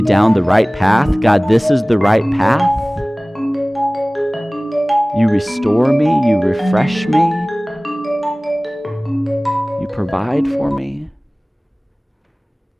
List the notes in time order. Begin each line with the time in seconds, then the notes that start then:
Already playing: B2 D#4
0.05 D#5
0.24 A5
0.44 D#5
0.64 A4
0.84 F#3
1.03 D#4
1.24 D#5
1.43 A5
1.62 D#5
1.83 A4
2.01 A2
2.21 C#4
2.41 C#5
2.60 G#5
2.79 C#5
2.97 G#4
3.17 E3
3.35 C#4
3.54 C#5
3.75 G#5
3.95 C#5
4.15 G#4
4.34 E3
4.52 D4
4.72 D5
4.89 G#5
5.10 D5
5.28 G#4
5.47 B3
5.66 D4
5.85 D5
6.05 G#5
6.23 D5
6.42 G#4
6.59 F#3
6.77 A3
6.95 A4
7.13 G#5
7.31 A4
7.49 G#4
7.67 E3
7.85 D4
8.05 D5
8.23 A5
8.44 D5
8.65 A4
8.85 A2
9.06 C#4
9.26 C#5
9.45 B5
9.68 C#5
9.89 B4
10.09 E3
10.31 C#4
10.51 C#5
10.71 B5